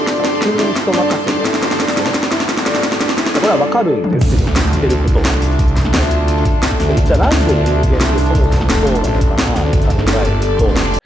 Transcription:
0.00 3.48 G3 medium
0.00 3.48 D4 medium
0.00 3.52 G4 medium
0.00 3.48 A4 medium
0.00 3.52 D5 medium
0.00 3.52 A5 medium
0.00 3.52 C6 medium
0.00 riser medium
0.07 0.18 D5 loud
0.07 kick loud
0.07 snare medium
0.07 closed hi-hat medium
0.16 closed hi-hat soft
0.25 snare medium
0.25 closed hi-hat medium
0.42 0.46 D4 loud
0.42 kick loud
0.42 snare medium
0.42 closed hi-hat medium
0.59 0.64 E4 loud
0.59 snare medium
0.59 closed hi-hat medium
0.76 0.84 F4 medium
0.76 kick loud
0.76 snare medium
0.76 closed hi-hat loud
0.94 1.05 D5 loud
0.94 snare medium
0.94 closed hi-hat medium
1.11 kick loud
1.11 snare medium
1.11 closed hi-hat medium
1.28 1.33 D4 loud
1.28 snare medium
1.28 closed hi-hat medium
1.45 1.50 E4 loud
1.45 kick loud
1.45 snare medium
1.45 closed hi-hat loud
1.54 snare medium
1.54 closed hi-hat soft
1.62 1.70 F4 medium
1.62 snare medium
1.62 closed hi-hat medium
1.71 snare medium
1.80 1.91 D5 loud
1.80 snare loud
1.80 closed hi-hat medium
1.88 snare medium
1.97 snare loud
1.97 closed hi-hat medium
2.06 snare medium
2.14 2.19 D4 loud
2.14 kick loud
2.14 snare loud
2.14 closed hi-hat loud
2.23 snare medium
2.31 2.36 E4 loud
2.31 snare loud
2.31 closed hi-hat medium
2.40 snare medium
2.49 2.56 F4 medium
2.49 kick loud
2.49 snare loud
2.49 closed hi-hat medium
2.57 snare medium
2.66 2.77 D5 loud
2.66 snare loud
2.66 closed hi-hat medium
2.75 snare medium
2.83 kick loud
2.83 snare loud
2.83 closed hi-hat loud
2.92 snare medium
2.92 closed hi-hat soft
3.01 3.05 D4 loud
3.01 snare loud
3.01 closed hi-hat medium
3.09 snare medium
3.18 3.22 E4 loud
3.18 kick loud
3.18 snare loud
3.18 closed hi-hat loud
3.26 snare medium
3.35 3.42 F4 medium
3.35 snare loud
3.35 closed hi-hat medium
3.44 snare loud
3.44 closed hi-hat soft
3.52 3.63 D5 loud
3.87 3.94 A4 medium
4.04 4.11 D4 medium
4.04 high tom medium
4.13 mid tom medium
4.21 4.72 D2 medium
4.21 10.99 D4 medium
4.21 10.48 D4 medium
4.21 10.99 A4 medium
4.21 9.69 E5 medium
4.21 kick loud
4.21 closed hi-hat medium
4.21 closed hi-hat loud
4.21 crash loud
4.21 impact medium
4.30 snare soft
4.30 closed hi-hat soft
4.38 kick medium
4.38 closed hi-hat medium
4.47 10.99 A4 medium
4.47 snare soft
4.55 10.97 F4 medium
4.55 snare loud
4.55 closed hi-hat loud
4.55 closed hi-hat medium
4.73 5.06 D2 loud
4.73 closed hi-hat medium
4.90 closed hi-hat medium
4.90 closed hi-hat loud
5.08 5.92 C2 loud
5.08 kick loud
5.08 closed hi-hat medium
5.16 snare soft
5.24 snare loud
5.24 closed hi-hat loud
5.24 open hi-hat medium
5.33 snare soft
5.42 closed hi-hat medium
5.42 open hi-hat medium
5.51 closed hi-hat soft
5.59 kick loud
5.59 closed hi-hat medium
5.68 closed hi-hat soft
5.76 kick medium
5.76 snare soft
5.76 closed hi-hat medium
5.85 snare soft
5.94 6.44 D2 loud
5.94 snare loud
5.94 closed hi-hat medium
6.11 closed hi-hat medium
6.28 closed hi-hat medium
6.28 closed hi-hat loud
6.36 snare soft
6.45 kick loud
6.45 closed hi-hat medium
6.63 snare loud
6.63 closed hi-hat medium
6.63 closed hi-hat loud
6.71 kick medium
6.71 snare soft
6.80 6.96 D2 loud
6.80 snare soft
6.80 closed hi-hat medium
6.80 open hi-hat medium
6.89 snare soft
6.97 7.48 D2 loud
6.97 kick loud
6.97 closed hi-hat medium
7.05 snare soft
7.05 closed hi-hat soft
7.14 kick medium
7.14 closed hi-hat medium
7.23 snare soft
7.32 snare loud
7.32 closed hi-hat medium
7.49 7.82 D2 loud
7.49 closed hi-hat medium
7.66 closed hi-hat medium
7.83 8.68 C2 loud
7.83 kick loud
7.83 closed hi-hat medium
7.92 snare soft
8.01 snare loud
8.01 closed hi-hat medium
8.01 open hi-hat medium
8.09 snare soft
8.18 closed hi-hat medium
8.18 open hi-hat medium
8.26 closed hi-hat soft
8.35 kick loud
8.35 closed hi-hat medium
8.35 closed hi-hat loud
8.44 closed hi-hat soft
8.52 kick medium
8.52 snare soft
8.52 closed hi-hat medium
8.61 snare soft
8.70 9.03 F1 loud
8.70 snare loud
8.70 closed hi-hat medium
8.87 closed hi-hat medium
8.95 closed hi-hat soft
9.04 9.37 A1 loud
9.04 closed hi-hat medium
9.13 snare soft
9.21 kick loud
9.21 closed hi-hat medium
9.38 snare loud
9.38 closed hi-hat medium
9.38 closed hi-hat loud
9.47 kick medium
9.47 snare soft
9.56 9.72 D2 loud
9.56 snare soft
9.56 closed hi-hat medium
9.56 open hi-hat medium
9.65 snare soft
9.73 10.23 G1 medium
9.73 10.99 G3 medium
9.73 10.99 G4 medium
9.73 kick loud
9.73 closed hi-hat medium
9.82 10.99 A5 medium
9.82 snare soft
9.82 closed hi-hat soft
9.90 kick medium
9.90 closed hi-hat medium
9.99 snare soft
10.05 10.99 D5 medium
10.05 snare loud
10.05 closed hi-hat medium
10.25 10.58 G1 loud
10.25 closed hi-hat medium
10.42 closed hi-hat medium
10.56 10.99 F1 loud
10.56 10.99 C6 medium
10.56 kick loud
10.56 closed hi-hat medium
10.68 snare soft
10.76 snare loud
10.76 closed hi-hat medium
10.76 open hi-hat medium
10.85 snare soft
10.94 closed hi-hat medium
10.94 open hi-hat medium

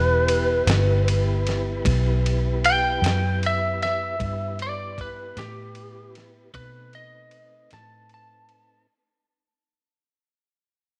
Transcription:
0.00 0.64 E1 medium
0.00 4.16 B3 medium
0.00 4.16 E4 medium
0.00 4.16 G4 medium
0.00 1.81 B4 medium
0.00 4.16 B4 medium
0.28 ride medium
0.67 1.81 G1 loud
0.67 snare loud
0.67 ride medium
1.08 ride medium
1.47 snare soft
1.47 ride soft
1.85 2.99 B1 loud
1.85 kick medium
1.85 ride medium
2.26 ride medium
2.65 3.40 G5 medium
2.65 ride medium
3.02 4.16 F#2 loud
3.02 ride medium
3.06 snare loud
3.43 3.82 E5 medium
3.43 ride medium
3.82 4.58 E5 loud
3.82 snare soft
3.82 ride medium
4.19 5.34 G2 medium
4.19 6.52 B3 medium
4.19 6.52 E4 medium
4.19 6.52 G4 medium
4.19 6.52 B4 medium
4.19 kick loud
4.19 ride medium
4.59 4.99 D5 medium
4.59 ride medium
4.98 5.37 B4 medium
4.98 kick medium
4.98 ride medium
5.37 6.51 A2 medium
5.37 6.14 G4 medium
5.37 snare loud
5.37 ride medium
5.75 ride medium
6.15 snare soft
6.15 ride medium
6.54 7.68 B2 medium
6.54 8.87 A3 medium
6.54 8.86 C4 medium
6.54 8.87 D#4 medium
6.54 6.93 B4 loud
6.54 8.87 B4 medium
6.54 kick medium
6.54 ride medium
6.93 7.70 D#5 medium
6.93 ride medium
7.31 ride medium
7.71 8.86 A2 medium
7.71 8.10 A5 medium
7.71 snare loud
7.71 ride medium
8.09 ride medium
8.14 8.88 A5 loud
8.49 ride medium

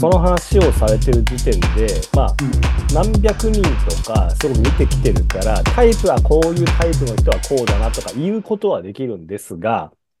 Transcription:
0.12 0.24 F#1 loud
0.12 kick loud
0.12 closed hi-hat medium
0.12 shaker medium
0.26 shaker soft
0.37 finger snap medium
0.37 open hi-hat loud
0.37 shaker medium
0.51 0.85 C#2 medium
0.51 closed hi-hat soft
0.51 mid tom medium
0.51 shaker soft
0.62 kick loud
0.62 clap medium
0.62 closed hi-hat medium
0.62 shaker medium
0.76 kick medium
0.76 shaker soft
0.87 1.23 F#1 medium
0.87 open hi-hat loud
0.87 mid tom medium
0.87 shaker medium
1.02 closed hi-hat soft
1.02 shaker soft
1.13 kick loud
1.13 closed hi-hat medium
1.13 shaker medium
1.27 1.60 F#1 medium
1.27 finger snap medium
1.27 shaker soft
1.38 open hi-hat medium
1.38 shaker medium
1.52 closed hi-hat medium
1.52 shaker soft
1.63 1.99 F#1 medium
1.63 kick loud
1.63 clap loud
1.63 closed hi-hat soft
1.63 shaker medium
1.77 shaker soft
1.88 open hi-hat medium
1.88 shaker loud
1.95 closed hi-hat medium
2.02 closed hi-hat soft
2.02 shaker soft
2.14 2.25 F#1 loud
2.14 kick loud
2.14 closed hi-hat medium
2.14 shaker medium
2.28 shaker soft
2.39 finger snap medium
2.39 open hi-hat medium
2.39 shaker loud
2.53 2.86 C#2 medium
2.53 closed hi-hat soft
2.53 mid tom medium
2.53 shaker soft
2.64 kick loud
2.64 clap medium
2.64 closed hi-hat medium
2.64 shaker medium
2.78 kick medium
2.78 shaker soft
2.89 3.25 F#1 medium
2.89 open hi-hat medium
2.89 mid tom medium
2.89 shaker loud
3.03 closed hi-hat soft
3.03 shaker soft
3.14 kick loud
3.14 closed hi-hat medium
3.14 shaker medium
3.28 3.62 F#1 medium
3.28 finger snap loud
3.28 shaker soft
3.40 open hi-hat medium
3.40 shaker medium
3.54 closed hi-hat medium
3.54 shaker soft
3.65 4.01 F#1 medium
3.65 kick loud
3.65 clap loud
3.65 open hi-hat medium
3.65 shaker medium
3.79 shaker soft
3.90 open hi-hat medium
3.90 shaker loud
3.97 closed hi-hat medium
4.04 closed hi-hat soft
4.04 shaker soft
4.15 4.27 F#1 loud
4.15 kick loud
4.15 closed hi-hat medium
4.15 shaker medium
4.30 shaker soft
4.41 finger snap medium
4.41 open hi-hat medium
4.41 shaker loud
4.54 4.88 C#2 medium
4.54 closed hi-hat soft
4.54 mid tom medium
4.54 shaker soft
4.66 kick loud
4.66 clap loud
4.66 closed hi-hat medium
4.66 shaker medium
4.80 kick medium
4.80 shaker soft
4.91 5.26 F#1 medium
4.91 open hi-hat medium
4.91 mid tom medium
4.91 shaker loud
5.05 closed hi-hat soft
5.05 shaker soft
5.16 kick loud
5.16 closed hi-hat medium
5.16 shaker medium
5.30 5.64 F#1 medium
5.30 finger snap loud
5.30 shaker soft
5.42 open hi-hat medium
5.42 shaker loud
5.56 closed hi-hat medium
5.56 shaker soft
5.67 6.02 F#1 medium
5.67 kick loud
5.67 clap loud
5.67 closed hi-hat soft
5.67 shaker medium
5.81 shaker soft
5.92 open hi-hat medium
5.92 shaker loud
5.99 closed hi-hat medium
6.06 closed hi-hat soft
6.06 shaker soft
6.17 kick loud
6.17 closed hi-hat medium
6.17 shaker medium
6.31 shaker soft
6.42 finger snap medium
6.42 open hi-hat medium
6.42 shaker loud
6.56 closed hi-hat soft
6.56 mid tom medium
6.56 shaker soft
6.68 kick loud
6.68 clap loud
6.68 closed hi-hat medium
6.68 shaker medium
6.82 finger snap medium
6.82 kick medium
6.82 shaker soft
6.93 open hi-hat medium
6.93 mid tom medium
6.93 shaker loud
7.07 closed hi-hat soft
7.07 shaker soft
7.18 kick loud
7.18 closed hi-hat medium
7.18 shaker medium
7.32 finger snap medium
7.32 shaker soft
7.43 open hi-hat medium
7.43 shaker loud
7.57 closed hi-hat medium
7.57 shaker soft
7.68 kick loud
7.68 clap loud
7.68 open hi-hat medium
7.68 shaker medium
7.83 shaker soft
7.94 open hi-hat medium
7.94 shaker loud
8.01 closed hi-hat medium
8.08 closed hi-hat soft
8.08 shaker soft

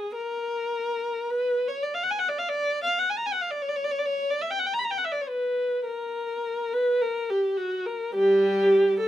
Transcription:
0.00 0.11 G#4 medium
0.15 1.28 A#4 medium
1.30 1.66 B4 medium
1.68 1.82 C#5 medium
1.83 1.93 D5 soft
1.94 2.03 F5 medium
2.03 2.11 F#5 medium
2.11 2.19 G#5 medium
2.19 2.28 F#5 medium
2.29 2.38 D5 medium
2.38 2.49 F5 soft
2.49 2.83 D5 medium
2.84 2.98 F5 medium
2.99 3.09 F#5 medium
3.10 3.18 G#5 medium
3.18 3.25 A#5 soft
3.26 3.33 G#5 medium
3.33 3.42 F#5 soft
3.41 3.51 F5 soft
3.51 3.62 D5 soft
3.62 3.70 C#5 medium
3.69 3.77 D5 medium
3.76 3.84 C#5 medium
3.84 3.92 D5 medium
3.91 3.99 C#5 medium
3.99 4.06 D5 medium
4.06 4.29 C#5 medium
4.30 4.42 D5 medium
4.42 4.51 E5 medium
4.51 4.60 G5 medium
4.59 4.67 F#5 medium
4.67 4.73 G5 medium
4.74 4.80 A#5 medium
4.79 4.85 B5 medium
4.84 4.91 A#5 medium
4.91 4.98 G5 medium
4.98 5.05 F#5 medium
5.05 5.13 E5 medium
5.12 5.21 D5 medium
5.21 5.30 C#5 medium
5.29 5.86 B4 medium
5.85 6.71 A#4 medium
6.74 7.02 B4 medium
7.01 7.30 A#4 medium
7.30 7.59 G4 medium
7.57 7.87 F#4 medium
7.86 8.16 A#4 medium
8.15 8.96 G3 medium
8.15 8.98 G4 medium
9.00 9.07 A4 medium

